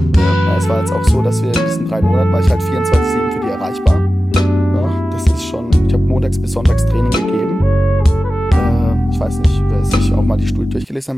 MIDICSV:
0, 0, Header, 1, 6, 480
1, 0, Start_track
1, 0, Tempo, 930233
1, 77, Time_signature, 6, 3, 24, 8
1, 5597, End_track
2, 0, Start_track
2, 0, Title_t, "Flugelhorn"
2, 0, Program_c, 0, 56
2, 86, Note_on_c, 0, 71, 109
2, 327, Note_on_c, 0, 69, 90
2, 335, Note_off_c, 0, 71, 0
2, 452, Note_on_c, 0, 71, 87
2, 460, Note_off_c, 0, 69, 0
2, 564, Note_off_c, 0, 71, 0
2, 568, Note_on_c, 0, 69, 77
2, 786, Note_off_c, 0, 69, 0
2, 810, Note_on_c, 0, 73, 92
2, 893, Note_off_c, 0, 73, 0
2, 1046, Note_on_c, 0, 69, 88
2, 1265, Note_off_c, 0, 69, 0
2, 1286, Note_on_c, 0, 69, 114
2, 1767, Note_on_c, 0, 67, 89
2, 1774, Note_off_c, 0, 69, 0
2, 2002, Note_off_c, 0, 67, 0
2, 2011, Note_on_c, 0, 67, 79
2, 2093, Note_off_c, 0, 67, 0
2, 2252, Note_on_c, 0, 62, 82
2, 2489, Note_on_c, 0, 64, 82
2, 2497, Note_off_c, 0, 62, 0
2, 2717, Note_off_c, 0, 64, 0
2, 2720, Note_on_c, 0, 64, 74
2, 2942, Note_off_c, 0, 64, 0
2, 3448, Note_on_c, 0, 73, 86
2, 3568, Note_on_c, 0, 71, 90
2, 3576, Note_off_c, 0, 73, 0
2, 3682, Note_off_c, 0, 71, 0
2, 3694, Note_on_c, 0, 69, 86
2, 3933, Note_on_c, 0, 73, 105
2, 3941, Note_off_c, 0, 69, 0
2, 4132, Note_on_c, 0, 68, 65
2, 4140, Note_off_c, 0, 73, 0
2, 4161, Note_on_c, 0, 69, 85
2, 4169, Note_off_c, 0, 68, 0
2, 4247, Note_off_c, 0, 69, 0
2, 4250, Note_on_c, 0, 71, 69
2, 4282, Note_on_c, 0, 69, 88
2, 4290, Note_off_c, 0, 71, 0
2, 4391, Note_off_c, 0, 69, 0
2, 4394, Note_on_c, 0, 67, 98
2, 4477, Note_off_c, 0, 67, 0
2, 4636, Note_on_c, 0, 67, 84
2, 5336, Note_off_c, 0, 67, 0
2, 5597, End_track
3, 0, Start_track
3, 0, Title_t, "Tine electric piano"
3, 0, Program_c, 1, 4
3, 0, Control_c, 1, 64, 127
3, 0, Note_on_c, 1, 52, 79
3, 0, Note_on_c, 1, 59, 75
3, 0, Note_on_c, 1, 61, 75
3, 0, Note_on_c, 1, 66, 96
3, 0, Note_on_c, 1, 67, 80
3, 66, Note_off_c, 1, 52, 0
3, 66, Note_on_c, 1, 52, 73
3, 73, Note_on_c, 1, 54, 65
3, 77, Note_on_c, 1, 57, 65
3, 80, Note_off_c, 1, 61, 0
3, 80, Note_on_c, 1, 61, 70
3, 84, Control_c, 1, 64, 0
3, 86, Note_off_c, 1, 59, 0
3, 86, Note_off_c, 1, 66, 0
3, 88, Note_off_c, 1, 67, 0
3, 88, Note_on_c, 1, 66, 83
3, 173, Control_c, 1, 64, 127
3, 735, Note_off_c, 1, 52, 0
3, 738, Note_off_c, 1, 54, 0
3, 740, Note_off_c, 1, 57, 0
3, 742, Note_off_c, 1, 61, 0
3, 745, Note_off_c, 1, 66, 0
3, 790, Note_on_c, 1, 52, 62
3, 795, Note_on_c, 1, 54, 57
3, 801, Note_on_c, 1, 57, 59
3, 806, Note_on_c, 1, 61, 56
3, 812, Note_on_c, 1, 64, 68
3, 1457, Note_off_c, 1, 52, 0
3, 1459, Note_off_c, 1, 54, 0
3, 1462, Note_off_c, 1, 57, 0
3, 1465, Note_off_c, 1, 61, 0
3, 1467, Note_off_c, 1, 64, 0
3, 1508, Note_on_c, 1, 67, 72
3, 1515, Note_on_c, 1, 57, 65
3, 1522, Note_on_c, 1, 59, 61
3, 1524, Control_c, 1, 64, 0
3, 1525, Note_on_c, 1, 62, 62
3, 1532, Note_on_c, 1, 78, 78
3, 1623, Control_c, 1, 64, 127
3, 2176, Note_off_c, 1, 67, 0
3, 2179, Note_off_c, 1, 57, 0
3, 2182, Note_off_c, 1, 59, 0
3, 2184, Note_off_c, 1, 62, 0
3, 2188, Note_off_c, 1, 78, 0
3, 2227, Note_on_c, 1, 67, 60
3, 2233, Note_on_c, 1, 57, 62
3, 2238, Note_on_c, 1, 59, 58
3, 2241, Note_on_c, 1, 62, 57
3, 2249, Note_on_c, 1, 66, 68
3, 2895, Note_off_c, 1, 67, 0
3, 2898, Note_off_c, 1, 57, 0
3, 2900, Note_off_c, 1, 59, 0
3, 2902, Note_off_c, 1, 62, 0
3, 2906, Note_off_c, 1, 66, 0
3, 2943, Note_on_c, 1, 54, 77
3, 2950, Note_on_c, 1, 57, 68
3, 2957, Note_on_c, 1, 61, 67
3, 2960, Note_on_c, 1, 64, 69
3, 2963, Control_c, 1, 64, 0
3, 2965, Note_on_c, 1, 66, 77
3, 3066, Control_c, 1, 64, 127
3, 3613, Note_off_c, 1, 54, 0
3, 3617, Note_off_c, 1, 57, 0
3, 3620, Note_off_c, 1, 61, 0
3, 3622, Note_off_c, 1, 64, 0
3, 3624, Note_off_c, 1, 66, 0
3, 3666, Note_on_c, 1, 54, 69
3, 3673, Note_on_c, 1, 57, 57
3, 3675, Note_on_c, 1, 61, 62
3, 3682, Note_on_c, 1, 64, 62
3, 3687, Note_on_c, 1, 67, 58
3, 3716, Note_off_c, 1, 67, 0
3, 3722, Note_on_c, 1, 69, 72
3, 4335, Note_off_c, 1, 54, 0
3, 4338, Note_off_c, 1, 57, 0
3, 4339, Note_off_c, 1, 61, 0
3, 4343, Note_off_c, 1, 64, 0
3, 4363, Note_off_c, 1, 69, 0
3, 4389, Note_on_c, 1, 54, 57
3, 4396, Note_on_c, 1, 57, 69
3, 4402, Note_on_c, 1, 59, 69
3, 4404, Control_c, 1, 64, 0
3, 4405, Note_on_c, 1, 62, 68
3, 4412, Note_on_c, 1, 78, 86
3, 4424, Note_on_c, 1, 55, 76
3, 4427, Note_off_c, 1, 54, 0
3, 4507, Control_c, 1, 64, 127
3, 5060, Note_off_c, 1, 57, 0
3, 5063, Note_off_c, 1, 59, 0
3, 5064, Note_off_c, 1, 62, 0
3, 5067, Note_off_c, 1, 78, 0
3, 5074, Note_off_c, 1, 55, 0
3, 5106, Note_on_c, 1, 55, 68
3, 5111, Note_on_c, 1, 57, 62
3, 5118, Note_on_c, 1, 59, 60
3, 5124, Note_on_c, 1, 62, 59
3, 5130, Note_on_c, 1, 64, 69
3, 5597, Note_off_c, 1, 55, 0
3, 5597, Note_off_c, 1, 57, 0
3, 5597, Note_off_c, 1, 59, 0
3, 5597, Note_off_c, 1, 62, 0
3, 5597, Note_off_c, 1, 64, 0
3, 5597, End_track
4, 0, Start_track
4, 0, Title_t, "Fingered electric bass"
4, 0, Program_c, 2, 33
4, 0, Note_on_c, 2, 40, 81
4, 60, Note_off_c, 2, 40, 0
4, 77, Note_on_c, 2, 42, 98
4, 536, Note_off_c, 2, 42, 0
4, 559, Note_on_c, 2, 45, 80
4, 777, Note_off_c, 2, 45, 0
4, 1043, Note_on_c, 2, 42, 92
4, 1517, Note_off_c, 2, 42, 0
4, 1517, Note_on_c, 2, 40, 95
4, 1976, Note_off_c, 2, 40, 0
4, 2000, Note_on_c, 2, 42, 78
4, 2218, Note_off_c, 2, 42, 0
4, 2242, Note_on_c, 2, 42, 95
4, 2721, Note_off_c, 2, 42, 0
4, 2721, Note_on_c, 2, 40, 73
4, 2938, Note_off_c, 2, 40, 0
4, 2959, Note_on_c, 2, 30, 96
4, 3417, Note_off_c, 2, 30, 0
4, 3437, Note_on_c, 2, 33, 77
4, 3656, Note_off_c, 2, 33, 0
4, 3921, Note_on_c, 2, 30, 92
4, 4379, Note_off_c, 2, 30, 0
4, 4398, Note_on_c, 2, 28, 94
4, 4857, Note_off_c, 2, 28, 0
4, 4876, Note_on_c, 2, 30, 91
4, 5096, Note_off_c, 2, 30, 0
4, 5122, Note_on_c, 2, 30, 84
4, 5597, Note_off_c, 2, 30, 0
4, 5597, End_track
5, 0, Start_track
5, 0, Title_t, "Muted fingered electric bass strokes"
5, 800, Note_on_c, 9, 29, 39
5, 851, Note_off_c, 9, 29, 0
5, 3681, Note_on_c, 9, 29, 47
5, 3733, Note_off_c, 9, 29, 0
5, 5597, End_track
6, 0, Start_track
6, 0, Title_t, "Drums"
6, 73, Note_on_c, 9, 49, 84
6, 74, Note_on_c, 9, 36, 96
6, 125, Note_off_c, 9, 49, 0
6, 126, Note_off_c, 9, 36, 0
6, 554, Note_on_c, 9, 36, 82
6, 557, Note_on_c, 9, 42, 58
6, 605, Note_off_c, 9, 36, 0
6, 608, Note_off_c, 9, 42, 0
6, 792, Note_on_c, 9, 42, 57
6, 805, Note_on_c, 9, 37, 86
6, 843, Note_off_c, 9, 42, 0
6, 856, Note_off_c, 9, 37, 0
6, 1277, Note_on_c, 9, 36, 90
6, 1278, Note_on_c, 9, 42, 62
6, 1328, Note_off_c, 9, 36, 0
6, 1330, Note_off_c, 9, 42, 0
6, 1515, Note_on_c, 9, 36, 108
6, 1515, Note_on_c, 9, 42, 67
6, 1566, Note_off_c, 9, 36, 0
6, 1567, Note_off_c, 9, 42, 0
6, 1996, Note_on_c, 9, 36, 81
6, 2000, Note_on_c, 9, 42, 53
6, 2047, Note_off_c, 9, 36, 0
6, 2051, Note_off_c, 9, 42, 0
6, 2238, Note_on_c, 9, 42, 56
6, 2251, Note_on_c, 9, 37, 92
6, 2289, Note_off_c, 9, 42, 0
6, 2302, Note_off_c, 9, 37, 0
6, 2718, Note_on_c, 9, 36, 92
6, 2722, Note_on_c, 9, 42, 58
6, 2769, Note_off_c, 9, 36, 0
6, 2773, Note_off_c, 9, 42, 0
6, 2954, Note_on_c, 9, 42, 62
6, 2955, Note_on_c, 9, 36, 115
6, 3005, Note_off_c, 9, 42, 0
6, 3006, Note_off_c, 9, 36, 0
6, 3434, Note_on_c, 9, 36, 88
6, 3435, Note_on_c, 9, 42, 60
6, 3485, Note_off_c, 9, 36, 0
6, 3487, Note_off_c, 9, 42, 0
6, 3672, Note_on_c, 9, 42, 56
6, 3686, Note_on_c, 9, 37, 82
6, 3724, Note_off_c, 9, 42, 0
6, 3737, Note_off_c, 9, 37, 0
6, 4156, Note_on_c, 9, 36, 91
6, 4156, Note_on_c, 9, 42, 60
6, 4207, Note_off_c, 9, 42, 0
6, 4208, Note_off_c, 9, 36, 0
6, 4395, Note_on_c, 9, 36, 111
6, 4396, Note_on_c, 9, 42, 64
6, 4446, Note_off_c, 9, 36, 0
6, 4448, Note_off_c, 9, 42, 0
6, 4874, Note_on_c, 9, 36, 90
6, 4875, Note_on_c, 9, 42, 58
6, 4925, Note_off_c, 9, 36, 0
6, 4927, Note_off_c, 9, 42, 0
6, 5113, Note_on_c, 9, 42, 59
6, 5127, Note_on_c, 9, 37, 93
6, 5165, Note_off_c, 9, 42, 0
6, 5178, Note_off_c, 9, 37, 0
6, 5597, End_track
0, 0, End_of_file